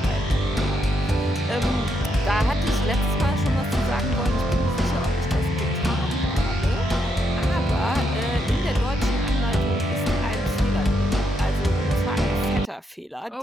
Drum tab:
RD |x-x-x-x-x-x-x-x-|x-x-x-x-x-x-x-x-|x-x-x-x-x-x-x-x-|x-x-x-x-x-x-x-x-|
SD |----o-------o---|----o-------o--o|----o-------o---|----o-------o--o|
BD |o-o-----o------o|o-o-----o-o----o|o-o-----o------o|o-o-----o-o----o|

RD |x-x-x-x-x-x-x-x-|x-x-x-x-x-x-x-x-|
SD |----o-------o---|----o-------o---|
BD |o-o-----o------o|o-o-----o-o----o|